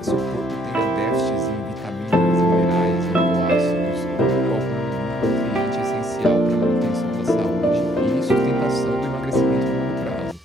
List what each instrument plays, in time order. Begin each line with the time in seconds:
Already playing: harmonium G4
0.07 felt piano C2 C3 G3 C4 E4 G4 C5, harmonium C3 C4 E4
0.11 felt piano E4
0.75 clean electric guitar E4, felt piano A#4
1.10 felt piano G3 C4 E4 G4 C5
2.12 felt piano F1 F2 F3 C4 E4 A4 C5, harmonium F2 F3 E4 A4, clean electric guitar A4
2.51 felt piano C4 A4 C5
3.14 felt piano F3 C4 E4 A4 C5 E5, clean electric guitar E5
3.19 felt piano E4
3.49 felt piano D4 A4 D5, clean electric guitar C5
4.18 felt piano C2 C3 G3 C4 E4 G4 A#4 C5, harmonium C3 G3 A#4
5.22 felt piano G3 A#3 C4 E4 A#4 C5
5.56 clean electric guitar G4
6.23 felt piano A#1 A#2 F3 A#3 D4 A4 D5, harmonium A#2 F3 D4
6.62 felt piano C4 A4 C5
7.27 felt piano F3 A#3 D4 E4 A4 A#4 E5
7.63 felt piano D4 D5
7.97 felt piano C4 C5
8.29 felt piano C2 C3 G3 A#3 C4 F4 G4 A#4, harmonium C3 G3 F4 A#4, clean electric guitar G4
8.33 felt piano A#3 F4
9.33 felt piano C2 C3 G3 A#3 C4 E4 G4 A#4 C5, harmonium E4 A#4